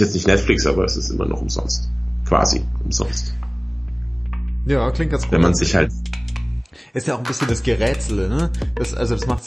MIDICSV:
0, 0, Header, 1, 3, 480
1, 0, Start_track
1, 0, Tempo, 451128
1, 292, Time_signature, 4, 2, 24, 8
1, 9985, End_track
2, 0, Start_track
2, 0, Title_t, "Detuned saw bass"
2, 0, Program_c, 0, 39
2, 291, Note_on_c, 0, 34, 85
2, 4115, Note_off_c, 0, 34, 0
2, 4133, Note_on_c, 0, 34, 84
2, 7012, Note_off_c, 0, 34, 0
2, 7967, Note_on_c, 0, 34, 90
2, 9985, Note_off_c, 0, 34, 0
2, 9985, End_track
3, 0, Start_track
3, 0, Title_t, "Drums"
3, 291, Note_on_c, 9, 42, 51
3, 397, Note_off_c, 9, 42, 0
3, 690, Note_on_c, 9, 42, 53
3, 772, Note_off_c, 9, 42, 0
3, 772, Note_on_c, 9, 26, 90
3, 772, Note_on_c, 9, 42, 49
3, 878, Note_off_c, 9, 26, 0
3, 878, Note_off_c, 9, 42, 0
3, 931, Note_on_c, 9, 42, 51
3, 1038, Note_off_c, 9, 42, 0
3, 1252, Note_on_c, 9, 42, 51
3, 1358, Note_off_c, 9, 42, 0
3, 1409, Note_on_c, 9, 42, 29
3, 1516, Note_off_c, 9, 42, 0
3, 1730, Note_on_c, 9, 26, 94
3, 1730, Note_on_c, 9, 42, 53
3, 1836, Note_off_c, 9, 26, 0
3, 1836, Note_off_c, 9, 42, 0
3, 2209, Note_on_c, 9, 42, 51
3, 2316, Note_off_c, 9, 42, 0
3, 2611, Note_on_c, 9, 42, 53
3, 2690, Note_off_c, 9, 42, 0
3, 2690, Note_on_c, 9, 26, 96
3, 2690, Note_on_c, 9, 42, 53
3, 2797, Note_off_c, 9, 26, 0
3, 2797, Note_off_c, 9, 42, 0
3, 2850, Note_on_c, 9, 42, 52
3, 2931, Note_on_c, 9, 26, 53
3, 2957, Note_off_c, 9, 42, 0
3, 3037, Note_off_c, 9, 26, 0
3, 3168, Note_on_c, 9, 42, 54
3, 3274, Note_off_c, 9, 42, 0
3, 3331, Note_on_c, 9, 42, 30
3, 3437, Note_off_c, 9, 42, 0
3, 3648, Note_on_c, 9, 26, 105
3, 3648, Note_on_c, 9, 42, 54
3, 3755, Note_off_c, 9, 26, 0
3, 3755, Note_off_c, 9, 42, 0
3, 4129, Note_on_c, 9, 42, 51
3, 4235, Note_off_c, 9, 42, 0
3, 4528, Note_on_c, 9, 42, 53
3, 4608, Note_off_c, 9, 42, 0
3, 4608, Note_on_c, 9, 26, 102
3, 4608, Note_on_c, 9, 42, 52
3, 4714, Note_off_c, 9, 26, 0
3, 4714, Note_off_c, 9, 42, 0
3, 4766, Note_on_c, 9, 42, 49
3, 4872, Note_off_c, 9, 42, 0
3, 5088, Note_on_c, 9, 42, 49
3, 5195, Note_off_c, 9, 42, 0
3, 5248, Note_on_c, 9, 42, 30
3, 5354, Note_off_c, 9, 42, 0
3, 5568, Note_on_c, 9, 26, 102
3, 5568, Note_on_c, 9, 42, 54
3, 5675, Note_off_c, 9, 26, 0
3, 5675, Note_off_c, 9, 42, 0
3, 6046, Note_on_c, 9, 42, 48
3, 6152, Note_off_c, 9, 42, 0
3, 6444, Note_on_c, 9, 42, 54
3, 6526, Note_off_c, 9, 42, 0
3, 6526, Note_on_c, 9, 26, 100
3, 6526, Note_on_c, 9, 42, 54
3, 6632, Note_off_c, 9, 26, 0
3, 6632, Note_off_c, 9, 42, 0
3, 6685, Note_on_c, 9, 42, 53
3, 6766, Note_on_c, 9, 26, 57
3, 6791, Note_off_c, 9, 42, 0
3, 6872, Note_off_c, 9, 26, 0
3, 7729, Note_on_c, 9, 39, 76
3, 7835, Note_off_c, 9, 39, 0
3, 7886, Note_on_c, 9, 39, 94
3, 7968, Note_on_c, 9, 36, 102
3, 7971, Note_on_c, 9, 42, 55
3, 7993, Note_off_c, 9, 39, 0
3, 8074, Note_off_c, 9, 36, 0
3, 8077, Note_off_c, 9, 42, 0
3, 8370, Note_on_c, 9, 42, 54
3, 8450, Note_off_c, 9, 42, 0
3, 8450, Note_on_c, 9, 26, 100
3, 8450, Note_on_c, 9, 42, 53
3, 8557, Note_off_c, 9, 26, 0
3, 8557, Note_off_c, 9, 42, 0
3, 8611, Note_on_c, 9, 42, 51
3, 8717, Note_off_c, 9, 42, 0
3, 8930, Note_on_c, 9, 42, 55
3, 9037, Note_off_c, 9, 42, 0
3, 9091, Note_on_c, 9, 42, 32
3, 9170, Note_on_c, 9, 36, 102
3, 9197, Note_off_c, 9, 42, 0
3, 9276, Note_off_c, 9, 36, 0
3, 9329, Note_on_c, 9, 37, 63
3, 9411, Note_on_c, 9, 26, 106
3, 9411, Note_on_c, 9, 42, 56
3, 9436, Note_off_c, 9, 37, 0
3, 9518, Note_off_c, 9, 26, 0
3, 9518, Note_off_c, 9, 42, 0
3, 9812, Note_on_c, 9, 37, 67
3, 9892, Note_on_c, 9, 36, 113
3, 9895, Note_on_c, 9, 42, 55
3, 9918, Note_off_c, 9, 37, 0
3, 9985, Note_off_c, 9, 36, 0
3, 9985, Note_off_c, 9, 42, 0
3, 9985, End_track
0, 0, End_of_file